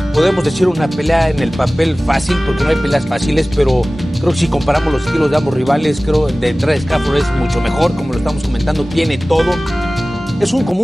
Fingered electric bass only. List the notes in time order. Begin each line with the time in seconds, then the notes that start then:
0.31 G2
0.76 G2
1.05 G2
1.53 F2
1.98 D2
2.28 G2
2.75 G2
3.21 G2
3.52 G2
3.98 F2
4.44 D2
4.74 G2
5.21 G2
5.66 G2
5.97 G2
6.43 F2
6.90 D2
7.20 G2
7.66 G2
8.12 G2
8.43 G2
8.90 F2
9.36 D2
9.66 G2
10.13 G2
10.58 G2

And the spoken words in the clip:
podemos decir, una pelea en el papel fácil, porque no hay peleas fáciles, pero creo que si comparamos los estilos de ambos rivales, creo el de Travis Crawford es mucho mejor, como lo estamos comentando, tiene todo. Es un como